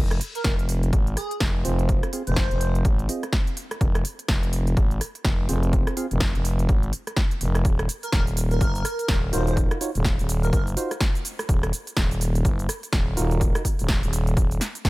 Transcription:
Already playing: fm bass F1
0.11 cross-stick, closed hi-hat
0.21 open hi-hat
0.35 digital synth lead A#4, closed hi-hat
0.44 fm bass F1, digital synth lead A#4, kick, snare, closed hi-hat
0.59 closed hi-hat
0.69 open hi-hat
0.83 closed hi-hat
0.93 fm bass G#1, kick, closed hi-hat
1.07 closed hi-hat
1.17 digital synth lead G#4, cross-stick, open hi-hat
1.31 closed hi-hat
1.40 fm bass F1, kick, snare, closed hi-hat
1.65 fm bass F1, synth stab C4 F4 G#4 C5, open hi-hat
1.79 closed hi-hat
1.89 kick, closed hi-hat
2.03 cross-stick, closed hi-hat
2.13 synth stab C4 F4 G#4 F5, open hi-hat
2.27 fm bass F1, digital synth lead C5, closed hi-hat
2.36 kick, snare, closed hi-hat
2.51 fm bass F1, closed hi-hat
2.61 open hi-hat
2.75 closed hi-hat
2.85 fm bass G#1, kick, closed hi-hat
2.99 closed hi-hat
3.09 synth stab C4 F4 G#4 D#5, open hi-hat
3.23 cross-stick, closed hi-hat
3.33 kick, snare, closed hi-hat
3.47 closed hi-hat
3.57 open hi-hat
3.71 cross-stick, closed hi-hat
3.81 fm bass F1, kick, closed hi-hat
3.95 cross-stick, closed hi-hat
4.05 open hi-hat
4.19 closed hi-hat
4.28 fm bass F1, kick, snare, closed hi-hat
4.43 closed hi-hat
4.53 open hi-hat
4.67 closed hi-hat
4.77 fm bass G#1, kick, closed hi-hat
4.91 closed hi-hat
5.01 cross-stick, open hi-hat
5.15 closed hi-hat
5.25 fm bass F1, kick, snare, closed hi-hat
5.49 fm bass F1, synth stab C4 F4 G#4 C5, open hi-hat
5.63 closed hi-hat
5.73 kick, closed hi-hat
5.87 cross-stick, closed hi-hat
5.97 synth stab C4 F4 G#4 F5, open hi-hat
6.11 fm bass F1, closed hi-hat
6.20 kick, snare, closed hi-hat
6.35 fm bass F1, closed hi-hat
6.45 open hi-hat
6.59 closed hi-hat
6.69 fm bass G#1, kick, closed hi-hat
6.83 closed hi-hat
6.93 open hi-hat
7.07 cross-stick, closed hi-hat
7.17 kick, snare, closed hi-hat
7.31 closed hi-hat
7.41 fm bass F1, open hi-hat
7.55 cross-stick, closed hi-hat
7.65 fm bass D#1, kick, closed hi-hat, shaker
7.79 cross-stick, closed hi-hat
7.89 open hi-hat, shaker
8.03 digital synth lead A#4, closed hi-hat, shaker
8.12 fm bass D#1, digital synth lead A#4, kick, snare, closed hi-hat, shaker
8.27 closed hi-hat, shaker
8.37 open hi-hat, shaker
8.51 digital synth lead A#4, closed hi-hat, shaker
8.61 fm bass F#1, kick, closed hi-hat, shaker
8.75 closed hi-hat, shaker
8.85 cross-stick, open hi-hat, shaker
8.99 closed hi-hat, shaker
9.08 fm bass D#1, kick, snare, closed hi-hat, shaker
9.33 fm bass D#1, synth stab D#4 F4 F#4 A#4, digital synth lead C5, open hi-hat, shaker
9.47 digital synth lead C5, closed hi-hat, shaker
9.57 kick, closed hi-hat, shaker
9.71 cross-stick, closed hi-hat
9.81 synth stab D#4 F4 F#4 C#5, open hi-hat, shaker
9.95 fm bass D#1, closed hi-hat, shaker
10.05 kick, snare, closed hi-hat, shaker
10.19 fm bass D#1, closed hi-hat, shaker
10.29 open hi-hat, shaker
10.43 digital synth lead A#4, closed hi-hat, shaker
10.53 fm bass F#1, digital synth lead A#4, kick, closed hi-hat, shaker
10.67 closed hi-hat, shaker
10.77 synth stab D#4 F4 F#4 C5, open hi-hat, shaker
10.91 cross-stick, closed hi-hat, shaker
11.01 kick, snare, closed hi-hat, shaker
11.15 closed hi-hat, shaker
11.25 open hi-hat, shaker
11.39 cross-stick, closed hi-hat, shaker
11.49 fm bass D#1, kick, closed hi-hat, shaker
11.63 cross-stick, closed hi-hat
11.73 open hi-hat, shaker
11.87 closed hi-hat, shaker
11.97 fm bass D#1, kick, snare, closed hi-hat, shaker
12.11 closed hi-hat, shaker
12.21 open hi-hat, shaker
12.35 closed hi-hat, shaker
12.45 fm bass F#1, kick, closed hi-hat, shaker
12.59 closed hi-hat, shaker
12.69 cross-stick, open hi-hat, shaker
12.83 closed hi-hat, shaker
12.93 fm bass D#1, kick, snare, closed hi-hat, shaker
13.17 fm bass D#1, synth stab D#4 F4 F#4 A#4, open hi-hat, shaker
13.31 closed hi-hat, shaker
13.41 kick, closed hi-hat, shaker
13.55 cross-stick, closed hi-hat, shaker
13.65 kick, open hi-hat, shaker
13.79 fm bass D#1, closed hi-hat, shaker
13.88 kick, snare, closed hi-hat, shaker
14.03 fm bass D#1, closed hi-hat, shaker
14.13 open hi-hat, shaker
14.27 closed hi-hat, shaker
14.37 fm bass D#1, kick, closed hi-hat, shaker
14.51 closed hi-hat, shaker
14.61 snare, open hi-hat, shaker
14.75 closed hi-hat, shaker
14.85 fm bass D#1, kick, snare, closed hi-hat, shaker

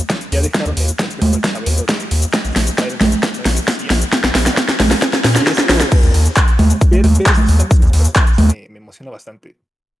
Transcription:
0.10 kick, snare, closed hi-hat, shaker
0.21 closed hi-hat, shaker
0.32 analog synth bass D#2, open hi-hat
0.43 closed hi-hat, shaker
0.54 kick, snare, closed hi-hat, shaker
0.66 analog synth bass D#2, closed hi-hat, shaker
0.77 analog synth bass D#2, open hi-hat
0.88 closed hi-hat, shaker
0.99 kick, snare, closed hi-hat, shaker
1.11 closed hi-hat, shaker
1.22 analog synth bass D#2, open hi-hat, high conga
1.33 closed hi-hat, shaker
1.44 kick, snare, closed hi-hat, shaker
1.55 closed hi-hat, shaker
1.66 analog synth bass D#2, open hi-hat
1.78 closed hi-hat, shaker
1.89 kick, snare, closed hi-hat, shaker
2.00 closed hi-hat, shaker
2.11 analog synth bass D#2, open hi-hat
2.22 closed hi-hat, shaker
2.34 kick, snare, closed hi-hat, shaker
2.45 analog synth bass A#1, closed hi-hat, shaker
2.56 analog synth bass A#1, snare, open hi-hat
2.67 closed hi-hat, shaker
2.78 kick, snare, closed hi-hat, shaker
2.90 closed hi-hat, shaker
3.01 analog synth bass A#1, snare, open hi-hat, high conga
3.12 closed hi-hat, shaker
3.23 kick, snare, closed hi-hat, shaker
3.34 closed hi-hat, shaker
3.45 analog synth bass A#1, snare, open hi-hat
3.57 closed hi-hat, shaker
3.68 kick, snare, closed hi-hat, shaker
3.79 closed hi-hat, shaker
3.90 analog synth bass A#1, snare, open hi-hat
4.01 closed hi-hat, shaker
4.13 kick, snare, closed hi-hat, shaker
4.24 analog synth bass A#1, snare, closed hi-hat, shaker
4.35 analog synth bass A#1, snare, open hi-hat
4.46 snare, shaker
4.57 kick, snare, closed hi-hat, shaker
4.69 snare, closed hi-hat, shaker
4.80 analog synth bass A#1, snare, open hi-hat, high conga
4.91 snare, open hi-hat, shaker
5.02 kick, snare, closed hi-hat, shaker
5.13 snare, closed hi-hat, shaker
5.24 analog synth bass A#2, snare, open hi-hat
5.36 snare, shaker
5.47 kick, snare, closed hi-hat, shaker
5.58 snare, closed hi-hat, shaker
5.69 analog synth bass A#1, snare, open hi-hat
5.81 snare, shaker
5.92 kick, closed hi-hat, crash, shaker
6.03 analog synth bass D#2, closed hi-hat, shaker
6.14 analog synth bass D#2, open hi-hat
6.25 closed hi-hat, shaker
6.37 kick, clap, closed hi-hat, shaker
6.48 closed hi-hat, shaker
6.59 analog synth bass D#2, open hi-hat, high conga
6.70 closed hi-hat, shaker
6.81 kick, closed hi-hat, shaker
6.93 closed hi-hat, high conga, shaker
7.04 analog synth bass D#2, open hi-hat, high conga
7.15 closed hi-hat, shaker
7.26 kick, clap, closed hi-hat, shaker
7.37 closed hi-hat, high conga, shaker
7.49 analog synth bass D#2, open hi-hat
7.60 closed hi-hat, shaker
7.71 kick, closed hi-hat, shaker
7.82 analog synth bass D#2, closed hi-hat, shaker
7.93 analog synth bass D#2, open hi-hat
8.05 closed hi-hat, shaker
8.16 kick, clap, closed hi-hat, shaker
8.27 closed hi-hat, shaker
8.38 analog synth bass D#2, open hi-hat, high conga
8.49 closed hi-hat, shaker

